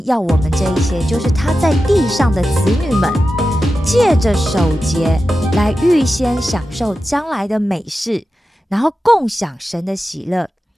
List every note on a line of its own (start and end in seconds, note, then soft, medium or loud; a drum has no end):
0.29 0.66 D#2 loud
0.29 0.44 A#3 medium
0.29 0.44 C4 medium
0.29 0.44 F4 medium
0.29 0.44 G4 medium
0.29 kick loud
0.29 closed hi-hat medium
0.29 cabasa medium
0.42 closed hi-hat soft
0.42 cabasa soft
0.52 1.10 A#3 medium
0.52 1.10 C4 medium
0.52 1.11 F4 medium
0.52 1.11 G4 medium
0.52 muted clean electric guitar stroke loud
0.52 open hi-hat loud
0.66 0.75 A#1 medium
0.66 1.07 D#4 medium
0.66 1.07 F4 medium
0.66 1.07 G4 medium
0.66 1.07 A#4 medium
0.66 closed hi-hat medium
0.66 cabasa medium
0.76 kick loud
0.76 snare loud
0.76 closed hi-hat medium
0.76 cabasa medium
0.90 cross-stick medium
0.90 closed hi-hat soft
0.90 cabasa soft
1.00 1.11 D#2 medium
1.00 open hi-hat medium
1.13 1.45 G#3 medium
1.13 1.46 C4 medium
1.13 1.46 D#4 medium
1.13 1.46 G4 medium
1.13 closed hi-hat medium
1.13 cabasa medium
1.24 1.35 F1 medium
1.24 kick loud
1.24 closed hi-hat medium
1.24 cabasa medium
1.37 1.57 F1 medium
1.37 closed hi-hat soft
1.37 cabasa soft
1.48 1.63 G#3 medium
1.48 1.63 C4 medium
1.48 1.63 D#4 medium
1.48 1.67 D#4 loud
1.48 1.67 F4 medium
1.48 1.67 G#4 loud
1.48 1.63 G#4 medium
1.48 1.67 C5 loud
1.48 open hi-hat loud
1.61 1.80 F2 medium
1.61 1.68 G5 medium
1.61 closed hi-hat medium
1.61 cabasa medium
1.71 2.06 G#3 medium
1.71 2.06 C4 medium
1.71 2.06 D#4 medium
1.71 1.80 G5 medium
1.71 2.06 G5 loud
1.71 kick loud
1.71 snare loud
1.71 closed hi-hat medium
1.71 cabasa medium
1.85 1.94 F1 medium
1.85 2.14 D#4 medium
1.85 2.14 F4 medium
1.85 2.14 G#4 medium
1.85 2.14 C5 loud
1.85 cross-stick medium
1.85 closed hi-hat soft
1.85 cabasa soft
1.95 2.07 A#2 medium
1.95 2.17 A#5 loud
1.95 open hi-hat medium
2.08 2.18 G#3 medium
2.08 2.18 C4 medium
2.08 2.18 D#4 medium
2.08 2.18 G4 medium
2.08 closed hi-hat medium
2.08 cabasa medium
2.19 2.56 C2 loud
2.19 2.34 A#3 medium
2.19 2.35 D4 medium
2.19 2.35 D#4 medium
2.19 2.35 G4 loud
2.19 kick loud
2.19 closed hi-hat medium
2.19 cabasa medium
2.32 closed hi-hat soft
2.32 cabasa soft
2.43 3.01 A#3 medium
2.43 3.01 D#4 medium
2.43 3.01 G4 medium
2.43 3.01 D5 medium
2.43 muted clean electric guitar stroke loud
2.43 cross-stick medium
2.43 open hi-hat loud
2.56 2.65 G2 loud
2.56 2.98 D#4 medium
2.56 2.98 G4 medium
2.56 2.98 A#4 medium
2.56 2.98 C5 loud
2.56 closed hi-hat medium
2.56 cabasa medium
2.67 kick loud
2.67 snare loud
2.67 closed hi-hat medium
2.67 cabasa medium
2.80 cross-stick medium
2.80 closed hi-hat soft
2.80 cabasa soft
2.91 3.02 C2 medium
2.91 3.12 D#6 medium
2.91 snare soft
2.91 open hi-hat loud
3.04 3.36 G#3 medium
3.04 3.36 B3 medium
3.04 3.36 D#4 medium
3.04 3.36 G#4 medium
3.04 closed hi-hat medium
3.04 cabasa medium
3.15 3.35 G#1 medium
3.15 3.52 B5 medium
3.15 kick loud
3.15 closed hi-hat medium
3.15 cabasa medium
3.28 closed hi-hat soft
3.28 cabasa soft
3.38 3.49 G#1 medium
3.38 3.53 G#3 medium
3.38 3.53 B3 medium
3.38 3.54 D#4 medium
3.38 3.57 D#4 loud
3.38 3.57 G#4 medium
3.38 3.54 A#4 loud
3.38 3.57 B4 medium
3.38 3.57 D#5 loud
3.38 open hi-hat loud
3.51 3.61 D#2 loud
3.51 closed hi-hat medium
3.51 cabasa medium
3.62 3.96 G#3 medium
3.62 3.96 B3 medium
3.62 3.96 D#4 medium
3.62 3.96 G#4 loud
3.62 kick loud
3.62 snare loud
3.62 closed hi-hat medium
3.62 cabasa medium
3.75 3.84 D#2 medium
3.75 4.05 D#4 medium
3.75 4.05 G#4 medium
3.75 4.05 B4 medium
3.75 4.05 D5 medium
3.75 closed hi-hat soft
3.75 cabasa soft
3.86 3.97 G#2 medium
3.86 open hi-hat medium
3.99 4.08 G#3 medium
3.99 4.08 B3 medium
3.99 4.09 D#4 medium
3.99 4.09 G#4 medium
3.99 closed hi-hat medium
3.99 cabasa medium
4.10 4.47 D#2 loud
4.10 4.25 A#3 medium
4.10 4.25 C4 medium
4.10 4.25 F4 medium
4.10 4.25 G4 loud
4.10 kick loud
4.10 closed hi-hat medium
4.10 tambourine medium
4.10 high conga loud
4.10 cabasa medium
4.23 closed hi-hat soft
4.23 tambourine soft
4.23 cabasa soft
4.33 4.91 A#3 medium
4.33 4.91 C4 medium
4.33 4.92 F4 medium
4.33 4.92 G4 medium
4.33 muted clean electric guitar stroke loud
4.33 open hi-hat loud
4.46 4.56 A#1 loud
4.46 4.88 F4 medium
4.46 4.88 G4 medium
4.46 4.88 C5 medium
4.46 4.88 D#5 loud
4.46 closed hi-hat medium
4.46 tambourine medium
4.46 cabasa medium
4.57 kick loud
4.57 snare loud
4.57 closed hi-hat medium
4.57 cabasa medium
4.70 cross-stick medium
4.70 closed hi-hat soft
4.70 tambourine soft
4.70 cabasa soft
4.81 4.92 D#2 medium
4.81 open hi-hat loud
4.81 high conga medium
4.94 5.26 G#3 medium
4.94 5.27 C4 medium
4.94 5.27 D#4 medium
4.94 5.27 G4 medium
4.94 closed hi-hat medium
4.94 tambourine medium
4.94 low conga medium
4.94 cabasa medium
5.05 5.16 F1 medium
5.05 kick loud
5.05 closed hi-hat medium
5.05 tambourine medium
5.05 cabasa medium
5.18 5.38 F1 medium
5.18 closed hi-hat soft
5.18 tambourine soft
5.18 cabasa soft
5.29 5.44 G#3 medium
5.29 5.44 C4 medium
5.29 5.44 D#4 medium
5.29 5.48 F4 loud
5.29 5.48 G#4 loud
5.29 5.44 G#4 medium
5.29 5.48 C5 loud
5.29 5.48 D#5 loud
5.29 open hi-hat loud
5.42 5.61 F2 medium
5.42 5.49 G5 medium
5.42 closed hi-hat medium
5.42 tambourine medium
5.42 high conga medium
5.42 cabasa medium
5.52 5.87 G#3 medium
5.52 5.87 C4 medium
5.52 5.87 D#4 medium
5.52 5.61 G5 medium
5.52 5.87 G5 loud
5.52 kick loud
5.52 snare loud
5.52 closed hi-hat medium
5.52 tambourine medium
5.52 cabasa medium
5.65 5.75 F1 medium
5.65 5.95 F4 medium
5.65 5.95 G#4 medium
5.65 5.95 C5 medium
5.65 5.95 D#5 loud
5.65 cross-stick medium
5.65 closed hi-hat soft
5.65 tambourine soft
5.65 cabasa soft
5.77 5.88 A#2 loud
5.77 5.98 A#5 loud
5.77 open hi-hat loud
5.90 5.99 G#3 medium
5.90 5.99 C4 medium
5.90 5.99 D#4 medium
5.90 5.99 G4 medium
5.90 closed hi-hat medium
5.90 tambourine medium
5.90 cabasa medium
6.00 6.39 C2 loud
6.00 6.15 A#3 medium
6.00 6.16 D4 medium
6.00 6.16 D#4 medium
6.00 6.16 G4 loud
6.00 kick loud
6.00 closed hi-hat medium
6.00 tambourine medium
6.00 high conga loud
6.00 cabasa medium
6.13 closed hi-hat soft
6.13 tambourine soft
6.13 cabasa soft
6.24 6.82 A#3 medium
6.24 6.82 D#4 medium
6.24 6.82 G4 medium
6.24 6.61 C6 loud
6.24 muted clean electric guitar stroke loud
6.24 cross-stick medium
6.24 open hi-hat loud
6.37 6.46 G2 loud
6.37 6.78 G4 medium
6.37 6.79 A#4 medium
6.37 6.79 C5 medium
6.37 6.79 F5 loud
6.37 closed hi-hat medium
6.37 tambourine medium
6.37 cabasa medium
6.48 kick loud
6.48 snare loud
6.48 closed hi-hat medium
6.48 tambourine medium
6.48 cabasa medium
6.61 cross-stick medium
6.61 closed hi-hat soft
6.61 tambourine soft
6.61 cabasa soft
6.72 6.83 C2 medium
6.72 snare soft
6.72 open hi-hat medium
6.72 high conga medium
6.85 7.17 G#3 medium
6.85 7.17 B3 medium
6.85 7.17 D#4 medium
6.85 7.17 G#4 medium
6.85 closed hi-hat medium
6.85 tambourine medium
6.85 cabasa medium
6.96 7.16 G#1 medium
6.96 kick loud
6.96 closed hi-hat medium
6.96 tambourine medium
6.96 cabasa medium
7.09 closed hi-hat soft
7.09 tambourine soft
7.09 cabasa soft
7.19 7.38 D#4 loud
7.19 7.38 G#4 loud
7.19 7.38 B4 loud
7.19 7.38 D#5 loud
7.19 open hi-hat loud
7.32 7.42 G#3 medium
7.32 7.42 B3 medium
7.32 7.42 D#4 medium
7.32 7.42 G#4 loud
7.32 closed hi-hat medium
7.32 tambourine medium
7.32 high conga loud
7.32 cabasa medium
7.43 kick loud
7.43 snare loud
7.43 closed hi-hat medium
7.43 cabasa medium
7.56 7.69 G#3 medium
7.56 7.69 C4 medium
7.56 7.70 D#4 medium
7.56 7.86 D#4 medium
7.56 7.70 G4 medium
7.56 7.86 G#4 medium
7.56 7.86 A#4 medium
7.56 7.86 C5 loud
7.56 closed hi-hat soft
7.56 tambourine soft
7.56 cabasa soft
7.67 7.78 A#2 loud
7.67 open hi-hat loud
7.80 7.89 D#2 loud
7.80 closed hi-hat medium
7.80 tambourine medium
7.80 cabasa medium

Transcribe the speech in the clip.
要我们这一些，就是他在地上的子女们，借着守节来预先享受将来的美事，然后共享神的喜乐，